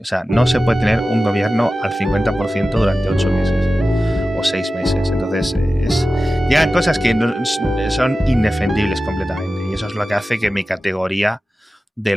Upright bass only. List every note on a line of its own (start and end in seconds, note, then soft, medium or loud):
0.32 0.94 E1 medium
2.07 2.37 G1 medium
2.63 2.74 F#1 medium
2.76 3.07 G1 medium
3.11 3.81 F#1 loud
3.81 4.11 A1 medium
4.16 4.34 G1 medium
4.86 5.16 F#1 loud
5.41 5.53 F#1 medium
5.55 5.86 F1 loud
5.89 6.52 E1 loud
6.59 6.95 G1 medium
6.95 7.13 F#1 medium
7.64 7.95 A1 medium
8.20 8.32 F#1 medium
8.34 8.64 D#2 medium
8.69 9.39 D2 medium
9.39 9.69 F#2 medium
9.74 9.92 E2 medium
10.44 10.74 D2 medium
10.78 10.96 F2 loud
10.99 11.13 G2 medium
11.13 11.44 F#2 medium